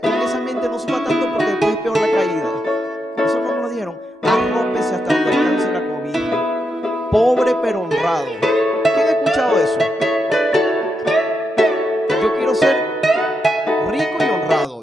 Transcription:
0.03 B3 E4 F#4 G#4 B4 E5
0.55 E4 G#4 B4 E5
0.88 C#4 E4
1.08 B3 E4 G#4 B4 E5
1.38 D#4 E4 F#4 G#4 E5
1.62 E4 G#4
1.95 E4 A4
2.12 C#4 E4 A4 C#5
2.42 C#4 E4 C#5
2.64 C#4 E4 A4 C#5
3.17 C#4 E4 A4 C#5
3.48 C#4 E4 C#5
4.23 F#3 D#4 F#4 A4 B4
4.27 B3
4.53 D#4 F#4 A4
4.74 D#4 F#4 A4 B4
5.09 D#4 F#4
5.26 D#4 F#4 A4 B4
5.32 B3 D#4
5.57 D#4 F#4 A4
6.14 B3 E4
6.32 E4 G#4 B4 E5
6.83 E4 G#4 B4 E5
7.14 E4 G#4 E5
7.36 E4 G#4 B4 E5
7.67 E4 G#4 E5
7.91 G#4 B4
8.42 E4 G#4 A4 C5 C#5
8.60 C#5
8.73 E4 G#4 A4
8.85 C#5 E5
8.95 E4 G#4 A4 C#5
9.26 D5 F#5
9.48 E4 G#4 A4 C#5
9.80 C#5 E5
10.00 E4 G#4 A4 C#5 E5
10.30 E4 G#4 A4 B4 D5
10.53 E4 F#4 A4 C#5 D5
10.65 C#5
10.83 E4 F#4 A4
11.05 E4 F#4 A4 C#5 E5
11.57 E4 F#4 A4 C#5
12.09 E4 F#4 A4 C#5
12.40 E4 F#4 A4
12.62 D#4 F#4 A4 B4 D#5
13.03 D#5 F#5
13.15 D#4 F#4 A4 B4
13.44 E5 G#5
13.67 D#4 F#4 A4 B4
13.99 D#5 F#5
14.19 D#4 F#4 A4 B4 D#5 F#5
14.49 D#4 F#4 A4 C#5 E5

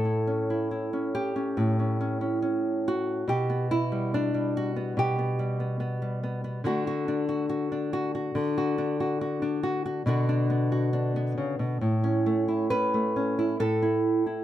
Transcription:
Already playing: A2 A4
0.05 E4
0.27 C#4
0.50 E4
0.71 E4
0.93 C#4
1.15 G4
1.36 C#4
1.57 A2
1.79 C#4
2.01 C#4
2.21 C#4
2.42 C#4
2.88 F#4
3.28 B2 G4
3.50 B3
3.71 E4
3.92 G3
4.14 D4
4.34 G3
4.57 F#4
4.76 B3
4.97 B2 G4
5.19 B3
5.39 G3
5.60 B3
5.80 B3
6.02 G3
6.23 B3
6.44 B3
6.64 D3 A3 D4 F#4
6.87 F#4
7.08 D4
7.29 F#4
7.49 F#4
7.72 D4
7.93 F#4
8.15 F#4
8.35 D3
8.58 F#4
8.78 D4
9.00 F#4
9.21 F#4
9.42 D4
9.63 F#4
9.86 F#4
10.06 B2 D3 B3 D4 F#4
10.29 D4
10.50 B3
10.72 F#4
10.93 D4
11.16 B3
11.38 C#3
11.59 B2
11.81 A2
12.04 C#4
12.26 A3
12.48 E4
12.70 C#4 B4
12.94 A3
13.16 C#4
13.39 E4
13.60 A2 A4
13.82 E4
14.26 E4

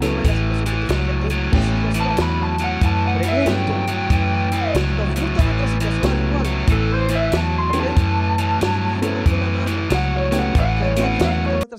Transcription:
Already playing: C#2 G4
0.01 A2 F#3 B3 C#4 E4 A4, snare, closed hi-hat
0.24 A1 A2 E3, kick, closed hi-hat
0.66 A2 E3, closed hi-hat
0.89 C#2 A2 F#3, snare, closed hi-hat
1.30 A2 F#3, closed hi-hat
1.52 A1 A2 E3 A3 B3 C#4 E4 G4, kick, crash
1.94 A2 E3, closed hi-hat
2.01 A5
2.17 E2 A2 F#3, snare, closed hi-hat
2.22 B5
2.43 A5
2.58 A2 F#3, closed hi-hat
2.64 F#5
2.81 F#2 A2 E3, kick, closed hi-hat
2.86 A5
3.07 F#5
3.23 A2 E3, closed hi-hat
3.28 E5
3.46 G2 A2 F#3 A3 B3 C#4 E4 G4, snare, closed hi-hat
3.50 G5
3.87 A2 F#3, closed hi-hat
4.10 F#2 A2 E3, kick, closed hi-hat
4.52 A2 E3, closed hi-hat
4.74 C#2 A2 F#3, snare, closed hi-hat
5.16 A2 F#3, closed hi-hat
5.39 A1 A2 E3, kick, closed hi-hat
5.80 A2 E3, closed hi-hat
6.03 C#2 A2 F#3 A3 B3 C#4 E4 G4, snare, closed hi-hat
6.44 A2 F#3, closed hi-hat
6.67 A1 A2 E3, kick, closed hi-hat
6.72 A4
6.94 C5
7.08 A2 E3, closed hi-hat
7.15 E5
7.32 E2 A2 F#3, snare, closed hi-hat
7.37 A5
7.58 C6
7.73 A2 F#3 A3 B3 C#4 E4 G4, closed hi-hat
7.80 A5
7.96 F#2 A2 E3, kick, closed hi-hat
8.38 A2 E3, closed hi-hat
8.61 G2 A2 F#3, snare, closed hi-hat
9.02 A2 F#3 A3 B3 C#4 E4 A4, closed hi-hat
9.26 F#2 A2 E3, kick, closed hi-hat
9.66 A2 E3, closed hi-hat
9.90 C#2 A2 F#3, snare, closed hi-hat
9.94 F#5
10.17 C#5
10.31 A2 F#3 A3 B3 C#4 E4 G4, snare, closed hi-hat
10.39 F#5
10.55 A1 A2 E3, kick, closed hi-hat
10.60 F#5
10.82 C#5
10.96 A2 E3 A3 B3 C#4 E4 F#4, closed hi-hat
11.04 F#5
11.19 E2 A2 F#3, snare, closed hi-hat
11.24 F#5
11.46 C#5

